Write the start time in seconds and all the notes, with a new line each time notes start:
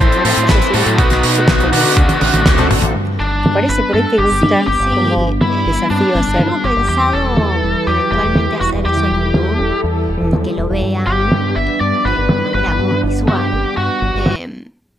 Already playing: C4 E4 A4 C5
0.00 A1, kick
0.12 closed hi-hat
0.25 A2 A4 C5, open hi-hat
0.37 A2, closed hi-hat
0.49 A1 E4 B4, kick, snare, closed hi-hat
0.62 closed hi-hat
0.74 A2 C4 E4 F#4 A4 C5, open hi-hat
0.86 A2, closed hi-hat
0.98 B1 B3 D#4 F#4 B4, kick, closed hi-hat
1.10 snare, closed hi-hat
1.23 B2, open hi-hat
1.35 closed hi-hat
1.48 B1, kick, snare, closed hi-hat, high tom
1.60 closed hi-hat
1.72 B2 D4 F#4, open hi-hat
1.85 open hi-hat
1.97 D2 D3 A3 C4, kick, closed hi-hat
2.09 closed hi-hat, high tom
2.21 A1, open hi-hat, high tom
2.34 A1, closed hi-hat, high tom
2.46 D2, kick, snare, closed hi-hat, mid tom
2.58 C4 D4 F#4 A4, closed hi-hat, mid tom
2.71 A1, mid tom, open hi-hat
2.82 A1, closed hi-hat, mid tom
2.95 G2 G3 B3 D4, closed hi-hat
3.08 closed hi-hat
3.19 G1 D4, closed hi-hat
3.32 closed hi-hat
3.44 G2, snare, closed hi-hat
3.56 closed hi-hat
3.69 G1 B4, closed hi-hat
3.81 closed hi-hat
3.93 G2 A4, closed hi-hat
4.06 closed hi-hat
4.17 G1 G4, closed hi-hat
4.30 G1, closed hi-hat
4.43 G2, snare, closed hi-hat
4.55 closed hi-hat
4.67 G1 G4, closed hi-hat
4.79 G1, closed hi-hat
4.92 G2, closed hi-hat
5.04 snare, closed hi-hat
5.16 G1, closed hi-hat
5.28 closed hi-hat
5.41 G2 E4, snare, closed hi-hat
5.53 closed hi-hat
5.65 G1, closed hi-hat
5.78 closed hi-hat
5.90 G2 D4, closed hi-hat
6.02 closed hi-hat
6.15 G1, closed hi-hat
6.27 G1, closed hi-hat
6.39 G2, snare
6.51 closed hi-hat
6.64 G1 G4, closed hi-hat
6.76 G1, closed hi-hat
6.88 E2 E3 E4 G4 B4, closed hi-hat
7.01 closed hi-hat
7.13 E1 A4, closed hi-hat
7.25 closed hi-hat
7.37 E2, snare
7.50 closed hi-hat
7.62 E1, closed hi-hat
7.74 closed hi-hat
7.87 E2 G4, closed hi-hat
8.00 closed hi-hat
8.11 E1 G4, closed hi-hat
8.23 E1, closed hi-hat
8.35 E2, snare
8.49 closed hi-hat
8.60 E1 F#4, closed hi-hat
8.73 E1, closed hi-hat
8.84 E2 G4 A4, closed hi-hat
8.97 snare, closed hi-hat
9.10 E1, closed hi-hat
9.22 closed hi-hat
9.34 E2, snare, closed hi-hat
9.46 closed hi-hat
9.59 E1, closed hi-hat
9.72 closed hi-hat
9.84 E2, closed hi-hat
9.96 closed hi-hat
10.08 E1, closed hi-hat
10.20 E1, closed hi-hat
10.33 E2, snare, closed hi-hat
10.45 closed hi-hat
10.57 E1, closed hi-hat
10.70 E1, closed hi-hat
10.82 G2 B3 D4, closed hi-hat
10.94 closed hi-hat
11.07 G1 G4, closed hi-hat
11.18 closed hi-hat
11.31 G2, snare
11.43 closed hi-hat
11.56 G1 E5, closed hi-hat
11.68 closed hi-hat
11.80 G2 D5, closed hi-hat
11.93 closed hi-hat
12.05 G1 B4, closed hi-hat
12.17 G1, closed hi-hat
12.29 G2, snare, closed hi-hat
12.42 closed hi-hat
12.54 G1 B4, closed hi-hat
12.66 G1, closed hi-hat
12.79 G2, closed hi-hat
12.90 snare, closed hi-hat
13.03 G1, closed hi-hat
13.16 closed hi-hat
13.28 G2 G4, snare, closed hi-hat
13.40 closed hi-hat
13.52 G1, closed hi-hat
13.65 closed hi-hat
13.77 G2 F#4, closed hi-hat
13.89 closed hi-hat
14.02 G1, closed hi-hat
14.14 G1, closed hi-hat
14.26 G2, snare